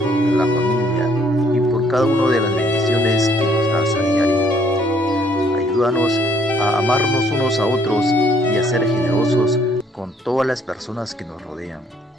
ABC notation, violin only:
X:1
M:7/8
L:1/8
Q:1/4=107
K:Amix
V:1 name="Violin"
B4 z3 | c2 e e2 c2 | d2 c B3 z | e2 g g2 e2 |
f2 e d3 z |]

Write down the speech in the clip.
la familia y por cada una de las bendiciones que nos das a diario. Ayúdanos a amarnos unos a otros y a ser generosos con todas las personas que nos rodean.